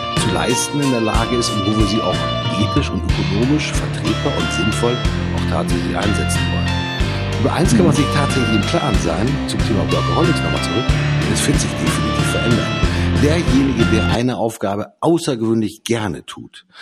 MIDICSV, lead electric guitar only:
0, 0, Header, 1, 2, 480
1, 0, Start_track
1, 0, Key_signature, -1, "minor"
1, 0, Tempo, 648649
1, 852, Time_signature, 6, 3, 24, 8
1, 10473, End_track
2, 0, Start_track
2, 0, Title_t, "Lead electric guitar"
2, 0, Program_c, 0, 29
2, 34, Note_on_c, 0, 74, 74
2, 88, Note_off_c, 0, 74, 0
2, 91, Note_on_c, 0, 74, 77
2, 149, Note_off_c, 0, 74, 0
2, 150, Note_on_c, 0, 70, 87
2, 381, Note_off_c, 0, 70, 0
2, 390, Note_on_c, 0, 70, 80
2, 627, Note_off_c, 0, 70, 0
2, 630, Note_on_c, 0, 72, 86
2, 868, Note_off_c, 0, 72, 0
2, 868, Note_on_c, 0, 74, 90
2, 927, Note_off_c, 0, 74, 0
2, 937, Note_on_c, 0, 74, 58
2, 989, Note_off_c, 0, 74, 0
2, 992, Note_on_c, 0, 74, 75
2, 1044, Note_off_c, 0, 74, 0
2, 1047, Note_on_c, 0, 74, 63
2, 1097, Note_off_c, 0, 74, 0
2, 1100, Note_on_c, 0, 74, 76
2, 1154, Note_off_c, 0, 74, 0
2, 1157, Note_on_c, 0, 74, 66
2, 1213, Note_off_c, 0, 74, 0
2, 1216, Note_on_c, 0, 74, 75
2, 1271, Note_off_c, 0, 74, 0
2, 1274, Note_on_c, 0, 74, 72
2, 1323, Note_off_c, 0, 74, 0
2, 1326, Note_on_c, 0, 74, 84
2, 1384, Note_off_c, 0, 74, 0
2, 1390, Note_on_c, 0, 74, 65
2, 1446, Note_off_c, 0, 74, 0
2, 1449, Note_on_c, 0, 74, 83
2, 1505, Note_off_c, 0, 74, 0
2, 1508, Note_on_c, 0, 74, 71
2, 1560, Note_off_c, 0, 74, 0
2, 1563, Note_on_c, 0, 74, 81
2, 1622, Note_off_c, 0, 74, 0
2, 1628, Note_on_c, 0, 74, 66
2, 1685, Note_off_c, 0, 74, 0
2, 1688, Note_on_c, 0, 74, 79
2, 1733, Note_off_c, 0, 74, 0
2, 1736, Note_on_c, 0, 74, 68
2, 1794, Note_off_c, 0, 74, 0
2, 1796, Note_on_c, 0, 74, 71
2, 1854, Note_off_c, 0, 74, 0
2, 1857, Note_on_c, 0, 74, 64
2, 1915, Note_off_c, 0, 74, 0
2, 1920, Note_on_c, 0, 74, 68
2, 1968, Note_off_c, 0, 74, 0
2, 1971, Note_on_c, 0, 74, 58
2, 2029, Note_off_c, 0, 74, 0
2, 3002, Note_on_c, 0, 76, 82
2, 3250, Note_off_c, 0, 76, 0
2, 3253, Note_on_c, 0, 77, 86
2, 3478, Note_off_c, 0, 77, 0
2, 3496, Note_on_c, 0, 76, 70
2, 3719, Note_off_c, 0, 76, 0
2, 4451, Note_on_c, 0, 77, 71
2, 4701, Note_on_c, 0, 82, 90
2, 4702, Note_off_c, 0, 77, 0
2, 4932, Note_off_c, 0, 82, 0
2, 4935, Note_on_c, 0, 81, 79
2, 5160, Note_off_c, 0, 81, 0
2, 5890, Note_on_c, 0, 74, 82
2, 6117, Note_off_c, 0, 74, 0
2, 6139, Note_on_c, 0, 77, 88
2, 6373, Note_off_c, 0, 77, 0
2, 6376, Note_on_c, 0, 76, 82
2, 6600, Note_off_c, 0, 76, 0
2, 7320, Note_on_c, 0, 74, 81
2, 7555, Note_off_c, 0, 74, 0
2, 7557, Note_on_c, 0, 77, 83
2, 7797, Note_off_c, 0, 77, 0
2, 7800, Note_on_c, 0, 76, 83
2, 8031, Note_off_c, 0, 76, 0
2, 8786, Note_on_c, 0, 74, 86
2, 9024, Note_off_c, 0, 74, 0
2, 9027, Note_on_c, 0, 77, 97
2, 9268, Note_off_c, 0, 77, 0
2, 9282, Note_on_c, 0, 76, 84
2, 9492, Note_off_c, 0, 76, 0
2, 10209, Note_on_c, 0, 77, 88
2, 10428, Note_on_c, 0, 81, 100
2, 10457, Note_off_c, 0, 77, 0
2, 10473, Note_off_c, 0, 81, 0
2, 10473, End_track
0, 0, End_of_file